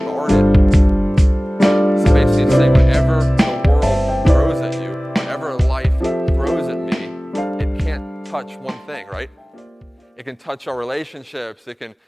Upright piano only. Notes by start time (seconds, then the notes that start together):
Already playing: F3 C4 E4 G4 A4 C5 E5
0.28 G3 D4 F4 A4
0.32 C5
1.60 G3 D4 F4 A4
1.65 D5
2.04 G3 D4 F4 A4
2.09 C5
2.48 C3 C4 D4 B4
2.53 D5
2.57 E4
2.94 E5
3.38 G5
3.64 B4 D5
3.83 C5 E5 A5
4.08 E5 G5
4.25 C3 C4 E4 B4
4.29 D5
6.00 F3 C4 G4 A4
6.05 E5
6.45 F3 C4 G4 A4
6.50 E5
7.33 G3 D4 A4 C5
7.38 F5
8.68 A5 C6
8.93 F5 A5
9.37 E5 G5
9.53 A#3 F4 G4 C5
9.58 D5
9.98 A#3 F4 G4 C5
10.02 D5